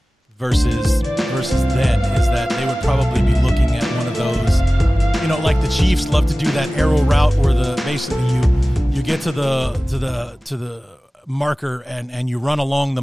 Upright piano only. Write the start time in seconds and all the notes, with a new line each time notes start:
0.51 D3
0.85 E3
1.17 F3
1.50 C4
1.84 B3
2.17 F4
2.84 A4
3.16 A#2
3.49 D3
3.82 E3
4.14 A3
4.47 C4
4.79 E3
5.46 A4
5.78 D3
6.12 E3
6.44 F3
6.78 C4
7.12 B3
7.44 F4
8.11 A4
8.44 A#2
8.76 D3
9.09 E3
9.41 A3
9.74 C4
10.06 E4
10.73 A4